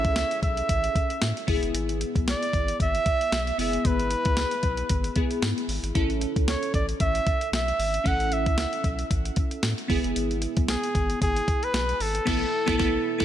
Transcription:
Already playing: C#4 E4 G#4 A4 E5
0.04 C#2, kick, closed hi-hat
0.16 snare, closed hi-hat, tambourine
0.31 closed hi-hat
0.42 B1 E5, kick, closed hi-hat
0.57 closed hi-hat
0.69 A1, kick, closed hi-hat
0.84 closed hi-hat
0.95 kick, closed hi-hat
1.10 closed hi-hat
1.22 A2, snare, closed hi-hat, tambourine
1.37 closed hi-hat
1.47 G#1 B3 E4 G#4, kick, open hi-hat
1.63 F#1, closed hi-hat
1.74 G#1, closed hi-hat
1.89 closed hi-hat
2.01 closed hi-hat
2.16 B1, kick, closed hi-hat
2.28 D5, snare, closed hi-hat, tambourine
2.43 closed hi-hat
2.53 G#1, kick, closed hi-hat
2.68 closed hi-hat
2.80 G#1 E5, kick, closed hi-hat
2.95 closed hi-hat
3.06 kick, closed hi-hat
3.21 closed hi-hat
3.32 B1, snare, closed hi-hat, tambourine
3.47 closed hi-hat
3.58 F#1 B3 E4 G#4 E5, open hi-hat
3.73 closed hi-hat
3.85 G#1 B4, kick, closed hi-hat
3.99 closed hi-hat
4.11 closed hi-hat
4.25 C#2, kick, closed hi-hat
4.37 snare, closed hi-hat, tambourine
4.51 closed hi-hat
4.63 B1, kick, closed hi-hat
4.77 closed hi-hat
4.89 G#1, kick, closed hi-hat
5.04 closed hi-hat
5.16 B3 E4 G#4, kick, closed hi-hat
5.31 closed hi-hat
5.42 G#2, snare, closed hi-hat, tambourine
5.58 closed hi-hat
5.68 G#1, open hi-hat
5.83 G#1, closed hi-hat
5.95 A1 C#4 E4 A4, kick, closed hi-hat
6.10 closed hi-hat
6.21 closed hi-hat
6.36 C#2, kick, closed hi-hat
6.48 C#5, snare, closed hi-hat, tambourine
6.63 closed hi-hat
6.74 A1 D5, kick, closed hi-hat
6.89 closed hi-hat
7.00 A1 E5, kick, closed hi-hat
7.15 closed hi-hat
7.27 kick, closed hi-hat
7.41 closed hi-hat
7.52 B1 E5, snare, closed hi-hat, tambourine
7.68 closed hi-hat
7.79 G#1, open hi-hat
7.94 closed hi-hat
8.04 A1 C#4 E4 A4 F#5, kick, closed hi-hat
8.20 closed hi-hat
8.32 E5, closed hi-hat
8.46 C#2, kick, closed hi-hat
8.58 snare, closed hi-hat, tambourine
8.73 closed hi-hat
8.84 B1, kick, closed hi-hat
8.99 closed hi-hat
9.11 A1, kick, closed hi-hat
9.25 closed hi-hat
9.36 kick, closed hi-hat
9.51 closed hi-hat
9.63 A2, snare, closed hi-hat, tambourine
9.78 closed hi-hat
9.88 G#1 B3 E4 G#4, kick, open hi-hat
10.04 F#1, closed hi-hat
10.16 G#1, closed hi-hat
10.31 closed hi-hat
10.42 closed hi-hat
10.57 B1, kick, closed hi-hat
10.68 G#4, snare, closed hi-hat, tambourine
10.83 closed hi-hat
10.95 G#1, kick, closed hi-hat
11.10 closed hi-hat
11.22 G#1 G#4, kick, closed hi-hat
11.36 closed hi-hat
11.48 kick, closed hi-hat
11.63 B4, closed hi-hat
11.74 B1, snare, closed hi-hat, tambourine
11.89 closed hi-hat
12.00 G#1 A4, open hi-hat
12.15 closed hi-hat
12.25 A1 B3 E4 A4, kick, snare, crash
12.66 A1 B3 E4 A4, kick, snare
12.78 A1 B3 E4 A4, kick, snare
13.18 A1 B3 E4 A4, kick, snare

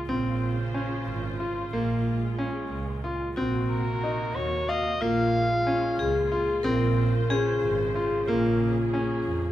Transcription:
Already playing: F4
0.08 A#1 C#3 C4 C5
0.74 C#4
1.06 G#1
1.40 F4
1.72 A#1 A#2 G#3 A#3
2.38 C#4
2.70 C#2
3.04 F4
3.35 A#1 C3 A#3 C4 F#4
3.69 A#4
4.04 D#4
4.34 D#2 C#5
4.69 D#5 F5
4.99 A#1 A#2 G#3 A#3 F4 F5
5.67 C#4
5.98 C#2 G#4
6.32 F4
6.63 A#1 C#3 C4 A#4 C5
7.30 C#4 G#4
7.62 G#1
7.95 F4
8.28 A#1 A#3 F4 G#4
8.94 C#4
9.26 F2

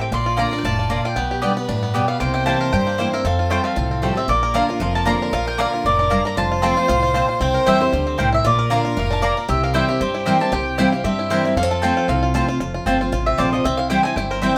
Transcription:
Already playing: A2 G4
0.00 C4 G5
0.12 A#1 A#2 A#3 D5 C6
0.26 F4
0.37 D3 A#3 D4 F4 A#4 D5 A#5
0.51 A#3 D4 F4
0.58 G5
0.63 F1 A2 F4 A5
0.79 A#3
0.90 A#2 A#3 D4 F4 D5 A#5
1.05 F4 G5
1.16 B1 B2 B3 B4
1.31 G4
1.42 D3 G3 B3 G4 D5 G5
1.57 B3 G4
1.69 G2 A2 D4
1.83 B3
1.94 B2 G3 B3 G4 D5 G5
2.08 B3 F5
2.20 C2 C3 A#3 C5 G5
2.34 E4 G5
2.46 E3 A#3 C4 E4 G4 C5 G5 A5
2.61 A#4
2.73 G2 G4 G5
2.87 A#3
2.98 E3 A#3 C4 E4 C5 G5
3.13 C4 E4 A#4 E5
3.24 F2 C4 A4 F5
3.39 F4
3.50 F3 G3 A3 C4 F4 G4 C5 G5
3.64 C4 F5
3.76 C2 A2 F4
3.91 C4
4.02 F3 G3 A3 C4 F4 G4 C5 G5
4.15 C4 G4 E5
4.27 A#1 A#2 A#3 A#4 D5
4.43 A#4
4.54 D3 A#3 D4 F4 D5 F5 A#5
4.69 D4 F4
4.80 F1 F2 F3 F5
4.95 A#3 A5
5.05 D3 A#3 D4 F4 A#4 D5 A#5
5.22 D4
5.32 A#1 A#2 F4 F5
5.47 A#4 G5
5.58 D3 A#3 D4 F4 D5 F5 A#5
5.74 F4
5.84 F1 A2 A#3 D5
5.99 D4
6.10 G2 A#3 F4 A#4 D5 A#5
6.25 A#3 A#5
6.36 F1 F2 F4 C5 A5
6.52 F4
6.62 F3 A3 C4 F4 C5 G5 A5
6.77 C4 F4
6.88 C2 A2 F4 F5
7.03 F4
7.14 A#2 C4 F4 C5 A5
7.29 F4
7.40 C2 C3 C4 C5 G5
7.54 A#4
7.66 E2 E3 G3 C4 E4 C5 E5 G5
7.80 C4 E4 G4 C5
7.93 D2 D3 G3
8.07 C4
8.18 C2 A2 C4 E4 A#4 C5 G5
8.33 E4 E5
8.44 A#1 A#2 F4 A#4 D5
8.59 A#4
8.70 D3 A#3 D4 F4 D5 F5 A#5
8.85 D4 F4
8.97 F1 A2 A#3 F5
9.11 D4 A5
9.21 A#2 A#3 F4 A#4 D5 A#5
9.37 A#3
9.48 C2 C3 G4 E5
9.63 A#4 F5
9.74 E3 G3 C4 E4 C5 E5 G5
9.88 C4 E4 G4
10.01 G2 C4 C5
10.14 E4
10.26 E3 G3 C4 E4 A#4 C5 G5
10.40 C4 E4 A5
10.52 C2 C3 G4 G5
10.78 E3 G3 C4 E4 C5 F5 G5
10.93 C4 E4 G4
11.04 G2 C4 E5
11.19 E4
11.30 E3 G3 C4 E4 A#4 C5 G5
11.45 C4 E4
11.56 F2 A#3 A4 F5
11.63 C4
11.71 F4 A5
11.82 F3 A3 C4 F4 C5 G5 A5
11.97 F4
12.08 C2 C3 C4 F5
12.23 F4
12.34 F3 A3 C4 F4 C5 A5
12.48 C4 F4
12.60 F1 F2 F4
12.74 F4
12.86 G1 F3 A3 C4 F4 C5 A5
13.01 C4 F4
13.12 A1 C3 F4
13.26 C4 E5
13.38 A#1 F3 A3 C4 F4 C5 D5 A5
13.53 F3 C4 F4 D#5
13.64 C2 C3 C4 E5
13.77 E4 F5
13.90 E3 G3 C4 E4 G4 C5 G5
14.03 C4 E4 G#5
14.16 G1 G2 E4 G5
14.31 A#4 C5
14.42 E3 G3 C4 E4 C5 E5 G5

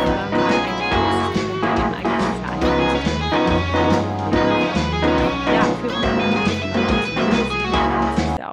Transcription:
Already playing: C#3 F3 B3 D#4 C#5
0.06 G#1 B4, kick, ride
0.32 C#3 F3 B3 D#4, ride
0.38 B4
0.48 A#1 B3 C#4 D#4 F4 G#4, snare, ride
0.67 E4
0.78 G#4, ride
0.91 F#1 F#3 A#3 E4 F#4 G#4, kick, ride
1.20 ride
1.34 G#1, snare, ride
1.62 F#3 A#3 C#4 E4 F#4 G#4, ride
1.76 A#1, kick, ride
2.05 F#3 A#3 E4 G#4, ride
2.19 B1, snare, ride
2.47 B3 C#4 D#4 F4 G#4, ride
2.61 C#2 C#3 F3 B3 D#4 B4, kick, ride
2.79 G#4
2.90 ride
2.95 C#4
3.04 D#2 B4, snare, ride
3.21 G#4
3.32 C#3 F3 B3 C#4 D#4, muted fingered electric bass stroke, ride
3.47 F2 C#4, kick, ride
3.74 C#3 F3 B3 C#4 D#4 F4 G#4, ride
3.89 G2, snare, ride
4.18 ride
4.32 G#2 C#3 F3 B3 D#4, kick, ride
4.36 B4
4.50 G#4
4.60 B3 C#4 D#4 F4 G#4, muted fingered electric bass stroke, ride
4.74 D#2 B4, snare, ride
4.92 G#4
5.03 C#3 F3 B3 D#4, ride
5.07 C#4
5.18 B1 C#4, kick, ride
5.45 C#3 F3 B3 C#4 D#4 F4 G#4, ride
5.60 A#1, snare, ride
5.88 C#5, ride
6.02 G#1 G#2 F#3 A#3 C4 E5, kick, ride
6.20 B4
6.30 A#3 C4 D#4 F#4 G#4, ride
6.36 G#4
6.44 F#1 B4, snare, ride
6.62 E5
6.74 G#2 F#3 A#3 C4 B4, ride
6.88 A#1 G#4, kick, snare, ride
7.05 B4
7.16 G#2 F#3 A#3 C4 E5, ride
7.31 C2 B4, snare, ride
7.50 G#4
7.60 ride
7.64 F#4
7.72 C#2 F#3 A#3 E4 G#4, kick, ride
8.01 A#3 C#4 E4 F#4 G#4, ride
8.16 D#2, snare, ride

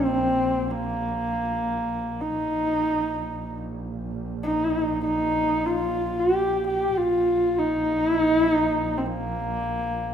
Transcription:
Already playing: A#1 C4
0.71 A#3
2.21 D#4
2.39 A#1
4.43 D#4
5.05 D#4
5.66 F4
6.19 G4
6.67 G4
6.96 A#1 F4
7.58 D#4
8.08 E4
8.22 D#4
8.36 E4
8.50 D#4
8.98 C4
9.06 A#3

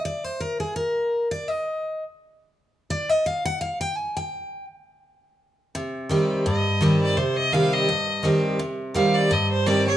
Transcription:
0.05 D5
0.24 C5
0.40 A#4
0.60 G#4
0.76 A#4
1.31 D5
1.48 D#5
2.90 D5
3.09 D#5
3.26 F5
3.45 F#5
3.61 F5
3.81 G5
3.97 G#5
4.17 G5
5.75 C3
6.09 D#3 G3 C4 G4
6.46 G2 D#5
6.81 D#3 G3 C4 G4
7.02 D5
7.17 C3 C5
7.37 D#5
7.52 D#3 G3 C4 G4 F5
7.73 D#5
7.89 G2
8.23 D#3 G3 C4 G4
8.59 C3
8.94 D#3 G3 C4 G4 F5
9.14 D5
9.31 G2 D#5
9.51 C5
9.66 D#3 G3 C4 G4 D5
9.87 C4 G4 C#5

